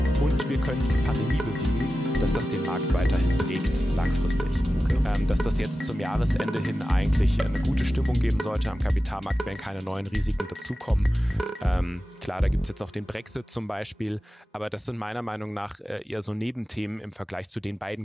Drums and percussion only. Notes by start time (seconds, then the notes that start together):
0.05 closed hi-hat, high woodblock
0.10 cabasa
0.15 closed hi-hat
0.30 closed hi-hat
0.40 cross-stick, closed hi-hat, high woodblock
0.55 kick, closed hi-hat
0.65 closed hi-hat, high woodblock
0.80 kick, closed hi-hat
0.85 closed hi-hat
0.90 kick, high woodblock
0.95 kick, high woodblock
0.98 kick, high woodblock
1.05 kick, closed hi-hat, high woodblock
1.12 kick, closed hi-hat, high woodblock
1.30 kick, high woodblock
1.40 cross-stick, closed hi-hat
1.55 high woodblock
1.65 kick, closed hi-hat
1.80 closed hi-hat, high woodblock
1.90 closed hi-hat
2.05 closed hi-hat
2.15 closed hi-hat, high woodblock
2.30 closed hi-hat
2.35 cross-stick
2.40 closed hi-hat, high woodblock
2.55 closed hi-hat, cabasa
2.65 closed hi-hat, high woodblock
2.80 closed hi-hat
2.90 kick, closed hi-hat
3.05 kick, closed hi-hat, high woodblock
3.15 closed hi-hat
3.30 closed hi-hat, high woodblock
3.40 cross-stick, closed hi-hat
3.48 closed hi-hat
3.55 closed hi-hat, high woodblock
3.60 closed hi-hat
3.65 kick, closed hi-hat, crash, high woodblock
3.80 closed hi-hat
3.90 closed hi-hat
4.05 closed hi-hat, high woodblock
4.15 closed hi-hat
4.30 closed hi-hat, high woodblock
4.40 cross-stick, closed hi-hat
4.55 kick, closed hi-hat, high woodblock
4.65 closed hi-hat
4.80 kick, closed hi-hat
4.90 kick, closed hi-hat, high woodblock
5.05 closed hi-hat
5.15 closed hi-hat, high woodblock
5.30 kick, closed hi-hat
5.40 cross-stick, closed hi-hat, high woodblock
5.55 closed hi-hat
5.65 closed hi-hat
5.80 closed hi-hat, high woodblock
5.90 closed hi-hat
6.05 closed hi-hat, high woodblock
6.30 closed hi-hat, high woodblock
6.40 cross-stick, closed hi-hat
6.48 cross-stick
6.55 cross-stick, closed hi-hat
6.65 closed hi-hat, high woodblock
6.80 closed hi-hat
6.90 kick, closed hi-hat, high woodblock
7.05 kick, closed hi-hat
7.10 kick
7.15 kick, closed hi-hat, high woodblock
7.23 kick
7.30 closed hi-hat
7.40 cross-stick, closed hi-hat
7.55 closed hi-hat, high woodblock
7.65 kick, closed hi-hat
7.80 closed hi-hat, high woodblock
7.90 closed hi-hat
8.05 closed hi-hat, high woodblock
8.15 closed hi-hat
8.30 closed hi-hat
8.40 cross-stick, closed hi-hat, high woodblock
8.55 kick, closed hi-hat
8.65 closed hi-hat, high woodblock
8.80 kick, closed hi-hat
8.90 kick, closed hi-hat, high woodblock
9.05 closed hi-hat
9.23 closed hi-hat
9.30 kick, closed hi-hat, high woodblock
9.40 cross-stick, closed hi-hat
9.55 closed hi-hat, high woodblock
9.65 closed hi-hat
9.80 closed hi-hat
9.87 closed hi-hat
9.90 closed hi-hat
9.95 closed hi-hat
10.05 closed hi-hat
10.15 closed hi-hat, high woodblock
10.30 closed hi-hat
10.40 cross-stick, closed hi-hat, high woodblock
10.45 high woodblock
10.48 high woodblock
10.55 closed hi-hat, high woodblock
10.62 closed hi-hat, high woodblock
10.65 high woodblock
10.69 high woodblock
10.73 high woodblock
10.77 closed hi-hat, high woodblock
10.80 high woodblock
10.83 high woodblock
10.85 high woodblock
10.88 kick, closed hi-hat, high woodblock
11.05 kick, closed hi-hat, high woodblock
11.15 closed hi-hat
11.30 kick, closed hi-hat, high woodblock
11.32 kick
11.34 kick, closed hi-hat
11.36 kick
11.38 kick, cross-stick, closed hi-hat
11.43 cross-stick
11.46 cross-stick, closed hi-hat
11.49 cross-stick
11.52 cross-stick, closed hi-hat, high woodblock
11.65 kick
12.40 kick